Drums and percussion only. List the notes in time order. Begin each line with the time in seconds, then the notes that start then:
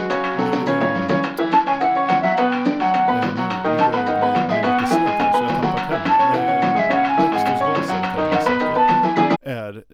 0.10 high bongo, high conga, high timbale, long guiro, maracas
0.24 high bongo, high conga, high timbale, claves, maracas
0.38 high bongo, high conga, low timbale, short guiro, maracas
0.52 high bongo, high conga, high timbale, short guiro, maracas
0.66 low bongo, high conga, low conga, long guiro, claves, maracas
0.80 low bongo, high conga, low timbale, maracas
0.95 high conga, low timbale, short guiro, maracas
1.08 low bongo, high conga, low timbale, short guiro, maracas
1.23 high bongo, high conga, high timbale, long guiro, maracas
1.37 high bongo, high conga, maracas
1.52 high bongo, high conga, high timbale, low timbale, short guiro, maracas
1.66 high conga, high timbale, short guiro, maracas
1.80 high bongo, high conga, long guiro, maracas
1.95 high bongo, high conga, maracas
2.08 high bongo, low bongo, high conga, high timbale, low timbale, short guiro, maracas
2.23 high bongo, high conga, short guiro, maracas
2.37 high bongo, high conga, high timbale, long guiro, maracas
2.52 high bongo, high conga, high timbale, maracas
2.65 high bongo, high conga, low timbale, short guiro, maracas
2.79 high conga, high timbale, short guiro, maracas
2.94 high bongo, high conga, low conga, high timbale, maracas
3.08 high bongo, high conga, low conga, maracas
3.22 high bongo, low bongo, high conga, high timbale, low timbale, short guiro, maracas
3.35 high bongo, short guiro, maracas
3.50 high bongo, high conga, high timbale, long guiro, maracas
3.64 high bongo, high conga, maracas
3.78 high bongo, high conga, high timbale, low timbale, short guiro, maracas
3.92 high conga, high timbale, short guiro, maracas
4.06 high bongo, high conga, long guiro, maracas
4.21 high bongo, high conga, maracas
4.34 high bongo, low bongo, high conga, high timbale, low timbale, short guiro, maracas
4.49 high bongo, high conga, short guiro, maracas
4.63 high bongo, high timbale, long guiro, maracas
4.77 high bongo, high conga, high timbale, maracas
4.91 high bongo, high conga, low timbale, short guiro, maracas
5.05 high conga, high timbale, short guiro, maracas
5.19 high bongo, high conga, low conga, high timbale, maracas
5.34 high conga, low conga, maracas
5.48 low bongo, high conga, high timbale, low timbale, short guiro, maracas
5.62 low bongo, short guiro, maracas
5.77 high bongo, high conga, high timbale, long guiro, claves, maracas
5.91 high bongo, high conga, maracas
6.05 high bongo, high conga, high timbale, low timbale, short guiro, claves, maracas
6.19 high conga, high timbale, short guiro, maracas
6.34 high bongo, high conga, maracas
6.47 high bongo, high conga, maracas
6.62 high bongo, low bongo, high conga, high timbale, low timbale, short guiro, claves, maracas
6.76 high bongo, high conga, short guiro, maracas
6.90 high bongo, high conga, high timbale, long guiro, maracas
7.04 high bongo, high conga, high timbale, claves, maracas
7.18 high bongo, high conga, low timbale, short guiro, maracas
7.32 high conga, high timbale, short guiro, maracas
7.46 high bongo, high conga, low conga, high timbale, claves, maracas
7.61 high bongo, high conga, maracas
7.75 high bongo, low bongo, high conga, high timbale, low timbale, short guiro, maracas
7.89 high bongo, short guiro, maracas
8.03 high bongo, high conga, high timbale, long guiro, claves, maracas
8.17 high bongo, high conga, maracas
8.31 high bongo, high conga, high timbale, low timbale, short guiro, claves, maracas
8.46 high conga, high timbale, short guiro, maracas
8.60 high bongo, high conga, maracas
8.74 high bongo, high conga, maracas
8.88 high bongo, low bongo, high conga, high timbale, low timbale, short guiro, claves, maracas
9.03 high bongo, high conga, short guiro, maracas
9.16 low bongo, high conga, high timbale, long guiro, claves, maracas
9.30 low bongo, high conga, high timbale, long guiro, claves, maracas